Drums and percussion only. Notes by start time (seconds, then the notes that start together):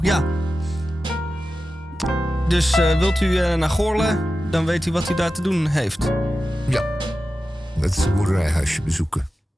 0.05 brush sweep
1.04 brush sweep, snare, hi-hat pedal
2.03 brush sweep
3.03 brush sweep, snare, hi-hat pedal
3.69 snare
4.02 brush sweep
5.00 brush sweep, snare, hi-hat pedal
6.00 brush sweep
7.00 brush sweep, snare, hi-hat pedal
7.99 brush sweep, snare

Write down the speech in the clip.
Ja. Dus eh, wilt u eh, naar Goorle, dan weet u wat u daar te doen heeft. Ja, het boerderijhuisje bezoeken.